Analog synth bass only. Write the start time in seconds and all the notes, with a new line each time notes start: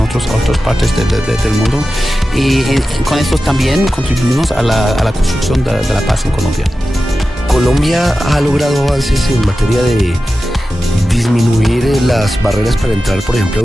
0.00 A#1
0.42 A#1
0.70 A#1
0.98 A#1
1.38 A#1
1.81 F2
2.22 A#1
2.64 A#2
2.92 F1
3.05 F1
3.20 F1
3.61 F1
4.03 C2
4.43 F1
4.86 F1
5.14 F1
5.42 F1
5.83 F1
6.25 C2
6.66 F1
7.09 F1
7.37 A#1
7.64 A#1
8.05 A#1
8.48 F2
8.88 A#1
9.31 A#1
9.59 A#1
9.87 A#1
10.27 A#1
10.70 F2
11.11 A#2
11.53 A#1
11.81 A#1
12.09 F2